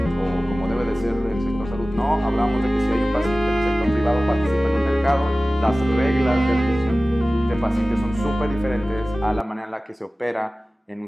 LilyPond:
<<
  \new Staff \with { instrumentName = "Viola" } { \time 3/4 \key aes \major \tempo 4 = 95 aes4 aes8 bes8 c'8 aes8 | aes'8 g'8 aes'8 c''8 aes'4 | aes'4 bes'8 aes'8 f'4 | g'4 f'8 aes'8 g'8 f'8 |
ees'4 f'8 ees'8 f'8 g'8 | }
  \new Staff \with { instrumentName = "Felt piano" } { \time 3/4 \key aes \major \tuplet 3/2 { f,8 g'8 aes8 g'8 f'8 g'8 aes8 g'8 f'8 } | \tuplet 3/2 { aes,8 aes'8 aes8 aes'8 ees'8 aes'8 aes8 aes'8 ees'8 } | \tuplet 3/2 { des,8 aes'8 f8 aes'8 ees'8 aes'8 f8 aes'8 ees'8 } | \tuplet 3/2 { des,8 bes'8 f8 bes'8 f'8 bes'8 f8 bes'8 f'8 } |
\tuplet 3/2 { aes,8 c''8 aes8 c''8 ees'8 c''8 aes8 c''8 ees'8 } | }
  \new Staff \with { instrumentName = "Cello" } { \time 3/4 \key aes \major c'2 r4 | c'2 f'4 | ees'4 des'4. r8 | c'2 bes4 |
bes4 aes4. r8 | }
  \new Staff \with { instrumentName = "Sub bass" } { \clef bass \time 3/4 \key aes \major f,,2. | aes,,2. | des,2.~ | des,2. |
aes,,2. | }
>>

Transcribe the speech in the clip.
o, como debe de ser el sector salud. No, hablábamos de que si hay un paciente en el sector privado, participa en un mercado, las reglas de adquisición de pacientes son súper diferentes a la manera en la que se opera en un